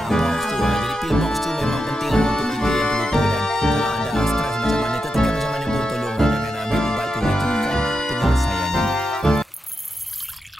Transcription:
Already playing: A#5
0.09 E2 B2 D3 G#3 B3 E4 G#4 B4 D5 G#5
0.49 E5
0.58 B1 B2 D3 G#3 B3 E4 B4 D5
0.62 G#4
0.98 B4
1.10 A1 D3 A3 D4 E4 A4 A5
1.48 A#4
1.60 E1 D3 A3 D4 E4 A4 C5
1.98 D5
2.05 A#5
2.10 A1 D3 A3 D4 F#4 A4 A5
2.48 C5
2.61 A1 D3 A3 D4 F#4 A4 D5 C6
2.99 E5
3.11 G1 D3 G3 A#3 D4 G4 A#4 D5 A#5
3.49 F5
3.61 D2 D3 G3 A#3 D4 G4 A#4 D5 G5
3.88 G1
4.00 E5
4.12 A1 D3 A3 D4 F4 A4 D5 A5
4.52 F5
4.64 A1 D3 A3 D4 F4 A4 E5
5.02 D5
5.14 A1 E3 A3 C#4 E4 A4 C#5 E5 A5
5.53 F5
5.66 E1 E3 A3 C#4 E4 A4 C#5 E5
6.06 G5
6.18 D2 D3 F3 A3 D4 E4 A4 F5
6.57 E5
6.69 A1 D3 F3 A3 D4 E4 F4 A4 D5
7.21 G1 G3 B3 D4 F4 B4 G5
7.71 D2 G3 B3 F4 B5
8.21 C2 C3 F3 G3 C4 F4 G4 A#5
8.73 G1 C3 F3 G3 C4 F4 G4 C5
9.11 E5
9.23 D2 D3 A3 D4 F4 A4 D5 A5

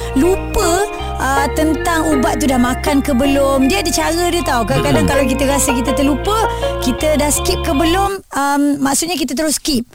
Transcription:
Already playing: A#1 G4 A#4
0.24 D#4
0.61 F4 G#4
0.99 C2 G5
1.37 C#2 F4 A#4
1.74 G1 F4
2.12 G#1 D#4 G#4
2.49 F4
2.69 C2
2.86 G4
3.24 G#1 D#4 F4
3.62 F1 F4
3.99 F1 G4
4.36 G1 F4
4.74 G#1 F4 G#4
4.94 A#4
5.11 A#1 C#4 C5
5.49 E4
5.68 A#1 A#4
5.86 F4 C5
6.24 E4
6.44 A#4
6.61 F4 C#5
6.98 A#1 G4
7.36 C#2 F4
7.74 A#1 F4

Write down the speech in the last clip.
Lupa uh, tentang ubat tu dah makan ke belum. Dia ada cara dia tahu. Kadang-kadang kalau kita rasa kita terlupa, kita dah skip ke belum, um, maksudnya kita terus skip.